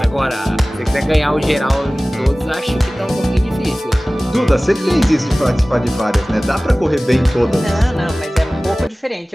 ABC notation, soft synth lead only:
X:1
M:4/4
L:1/16
Q:1/4=108
K:Bphr
V:1 name="Soft synth lead"
E8 z8 | B6 B2 A6 F2 | D8 z8 | B6 A G B2 G4 A2 |]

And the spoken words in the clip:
Agora, você quiser ganhar o geral em todos, acho que tá um pouquinho difícil. Duda, você fez isso de participar de várias, né? Dá para correr bem todas. Não, não, mas é um pouco diferente.